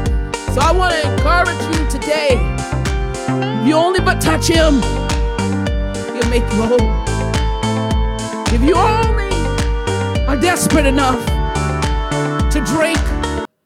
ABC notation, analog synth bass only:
X:1
M:4/4
L:1/16
Q:1/4=107
K:Gdor
V:1 name="Analog synth bass" clef=bass
G,,,3 G,,,4 G,,8- G,, | C,,3 C,,4 C,4- C, A,,,2 G,,,2 | G,,,2 G,,,4 G,,6 G,,,4 | A,,,2 A,,,4 A,,6 A,,,2 G,,,2- |
G,,,2 G,,,4 G,,6 G,,,4 | D,,2 D,,4 D,6 D,,4 |]